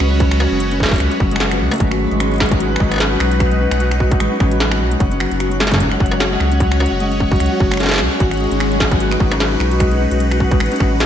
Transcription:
Already playing: harp F#3 G#3 F#4, analog synth pad C#4 F#4 C#5 F#5, synth texture B4
0.00 sub bass C#2, harp C#4, finger snap
0.11 harp F#3
0.20 harp F#3, kick, closed hi-hat
0.31 harp F#4, finger snap, closed hi-hat
0.40 harp F#3, struck metal
0.51 sub bass F#1, harp G#3
0.60 harp C#4, closed hi-hat
0.71 harp C#4, closed hi-hat
0.80 harp F#3, kick, snare
0.86 snare
0.89 snare
0.91 harp F#3, kick, snare, closed hi-hat
0.94 snare, closed hi-hat
0.96 snare, closed hi-hat
0.98 sub bass C#2, finger snap, snare, closed hi-hat
1.00 harp F#4, closed hi-hat
1.11 harp F#3, closed hi-hat
1.20 sub bass F#1, harp F#3, kick
1.31 harp G#3, closed hi-hat
1.36 finger snap
1.40 harp F#3, snare, closed hi-hat
1.51 harp F3, finger snap, closed hi-hat
1.60 sub bass C#2, harp C#3
1.71 harp A3, closed hi-hat, struck metal
1.74 closed hi-hat
1.76 closed hi-hat
1.78 synth texture F#5, closed hi-hat
1.80 sub bass G#1, harp F#3, analog synth pad G#3, kick, closed hi-hat
1.91 harp F#4, finger snap
2.00 harp F#3
2.05 analog synth pad D#4
2.11 sub bass G#1, harp G#3, analog synth pad B4, closed hi-hat
2.20 harp C#4, finger snap, closed hi-hat
2.31 harp C#4, closed hi-hat
2.34 closed hi-hat
2.36 closed hi-hat
2.38 harp F#3, finger snap, kick, snare, closed hi-hat
2.40 closed hi-hat
2.43 closed hi-hat
2.46 closed hi-hat
2.49 harp F#3, kick, closed hi-hat
2.52 closed hi-hat
2.60 harp F#4, closed hi-hat
2.71 harp F#3
2.76 finger snap
2.80 sub bass G#1, harp G#3, kick
2.92 harp C#4, finger snap, closed hi-hat, struck metal
2.94 struck metal
2.96 struck metal
2.98 harp C#4, snare, closed hi-hat, struck metal
3.11 harp F#3
3.20 sub bass B1, harp F#3, finger snap
3.31 harp F#4, closed hi-hat
3.40 harp F#3, finger snap, kick, closed hi-hat
3.51 harp G#3, closed hi-hat
3.60 harp C#4
3.71 sub bass B1, harp C#4, finger snap, closed hi-hat
3.80 harp F#3, closed hi-hat
3.91 harp F#3, finger snap, closed hi-hat
4.00 harp F#4, kick
4.11 harp F#3, kick, closed hi-hat
4.20 sub bass A1, harp G#3, finger snap, closed hi-hat
4.31 harp C#4
4.40 sub bass A1, harp C#4, finger snap, kick
4.52 harp F#3, closed hi-hat
4.60 harp F#3, snare, closed hi-hat
4.71 harp F#4, finger snap
4.80 sub bass B1, harp F#3
4.91 harp G#3, closed hi-hat
5.00 sub bass F#1, harp C#4, kick, closed hi-hat
5.09 analog synth pad C#4, harp C#4, closed hi-hat
5.20 harp F#3, finger snap
5.27 analog synth pad C#5
5.32 sub bass F#1, harp F#3, closed hi-hat
5.40 harp F#4, finger snap, closed hi-hat
5.52 harp F#3, closed hi-hat
5.60 harp G#3, snare
5.67 snare
5.71 harp C#4, kick, snare, closed hi-hat
5.74 kick
5.76 kick
5.78 harp C#4, kick, closed hi-hat
5.80 kick
5.83 kick
5.86 kick
5.89 harp F#3, finger snap, kick
6.00 sub bass F#1, harp F#3, kick
6.06 closed hi-hat
6.12 harp F#4, struck metal
6.20 harp F#3, finger snap, snare, closed hi-hat
6.32 harp G#3
6.40 sub bass C#2, harp C#4, finger snap
6.52 harp C#4, closed hi-hat
6.60 harp F#3, kick, closed hi-hat
6.72 harp F#3, finger snap, closed hi-hat
6.80 harp F#4, struck metal
6.86 closed hi-hat
6.92 sub bass F#1, harp F#3
7.00 harp G#3, closed hi-hat
7.12 harp C#4, closed hi-hat
7.20 harp C#4, kick
7.32 harp F#3, kick, closed hi-hat
7.36 closed hi-hat
7.40 sub bass C#2, harp F#3, finger snap, closed hi-hat
7.46 closed hi-hat
7.52 harp F#4
7.60 sub bass F#1, harp F#3, kick
7.71 harp G#3, finger snap, closed hi-hat
7.74 finger snap
7.77 harp C#4, finger snap, snare, closed hi-hat
7.83 snare
7.86 snare
7.89 finger snap, snare
7.91 harp C#4, snare
7.94 snare
7.96 snare
7.98 sub bass C#2, harp F#3, snare
8.11 harp F#3, closed hi-hat
8.20 sub bass G#1, analog synth pad G#3, harp F#4, kick, closed hi-hat
8.31 harp F#4, finger snap, closed hi-hat
8.34 analog synth pad D#4, closed hi-hat
8.37 analog synth pad F#5, closed hi-hat
8.40 harp G#3, closed hi-hat
8.47 closed hi-hat
8.51 sub bass G#1, harp C#4, closed hi-hat
8.57 harp C#4, analog synth pad F#4, finger snap, closed hi-hat
8.72 harp F#3, closed hi-hat
8.80 harp F#3, finger snap, kick, snare
8.91 harp F#4, analog synth pad B4, kick, closed hi-hat
9.00 harp F#4, closed hi-hat
9.11 harp G#3, finger snap
9.20 sub bass G#1, harp C#4, kick
9.32 harp C#4, finger snap, closed hi-hat, struck metal
9.40 harp F#3, snare, closed hi-hat
9.51 harp F#3
9.60 sub bass B1, harp F#4, finger snap
9.71 harp F#4, closed hi-hat
9.80 harp G#3, finger snap, kick, closed hi-hat
9.91 harp C#4, closed hi-hat
10.00 harp C#4
10.11 sub bass B1, harp F#3, closed hi-hat
10.20 harp F#3, closed hi-hat
10.31 harp F#4, finger snap, closed hi-hat
10.40 harp F#4, kick
10.51 harp G#3, kick, closed hi-hat
10.60 sub bass A1, harp C#4, finger snap, closed hi-hat
10.66 closed hi-hat
10.72 harp C#4, closed hi-hat
10.76 closed hi-hat
10.80 sub bass A1, harp F#3, finger snap, kick
10.92 harp F#3
11.00 harp F#4, snare, closed hi-hat

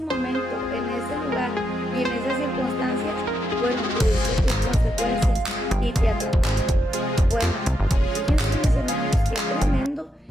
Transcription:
0.10 supersaw synth F3 G#3 C4 G#4, analog polysynth G#3 C4 F4 G#4, synth pluck C5, riser
0.35 synth pluck C5
1.32 synth pluck A#4
1.57 synth pluck G#4
2.05 synth pluck C5
2.30 synth pluck C5
3.27 synth pluck A#4
3.52 synth pluck G#4
4.00 analog synth bass F1, analog polysynth G#3 C4 F4 G#4, soft synth lead C5, kick, closed hi-hat, crash, impact
4.25 closed hi-hat
4.38 analog synth bass F1, kick
4.49 analog synth bass G#1, analog polysynth G#3 C4 F4 A#4, clap, closed hi-hat
4.62 closed hi-hat
4.73 analog synth bass A#1, soft synth lead D#5, kick, closed hi-hat
4.98 analog polysynth G#3 C4 F4 G#4, soft synth lead F5, closed hi-hat
5.22 analog synth bass G#1, kick, closed hi-hat
5.35 closed hi-hat
5.47 analog polysynth G#3 C4 F4 G#4, clap, closed hi-hat
5.71 analog synth bass G1, soft synth lead G5, closed hi-hat
5.95 analog synth bass F1, analog polysynth G#3 C4 F4 G#4, soft synth lead F5, kick, closed hi-hat
6.20 soft synth lead C5, closed hi-hat
6.33 analog synth bass F1, kick
6.44 analog synth bass G#1, analog polysynth G#3 C4 F4 G#4, soft synth lead C5, clap, closed hi-hat
6.57 closed hi-hat
6.69 analog synth bass F1, kick, closed hi-hat
6.93 analog polysynth G#3 C4 F4 G#4, closed hi-hat
7.18 analog synth bass F1, kick, closed hi-hat
7.31 closed hi-hat
7.42 analog synth bass F2, analog polysynth G#3 C4 F4 G4, clap, closed hi-hat
7.66 analog synth bass C2, closed hi-hat
7.79 analog synth bass G1
7.91 analog synth bass F1, supersaw synth C#3, analog polysynth G#3 C#4 F4 G#4, soft synth lead C#5, kick, closed hi-hat
8.15 closed hi-hat
8.28 analog synth bass F1, kick
8.39 analog synth bass G#1, analog polysynth G#3 C#4 F4 G4, clap, closed hi-hat
8.52 closed hi-hat
8.64 analog synth bass A#1, soft synth lead D#5, kick, closed hi-hat
8.88 analog polysynth G#3 C#4 F4 G#4, soft synth lead F5, closed hi-hat
9.13 analog synth bass G#1, kick, closed hi-hat
9.26 closed hi-hat
9.37 analog polysynth G#3 C#4 F4 G#4, clap, closed hi-hat
9.61 analog synth bass G1, soft synth lead G5, closed hi-hat

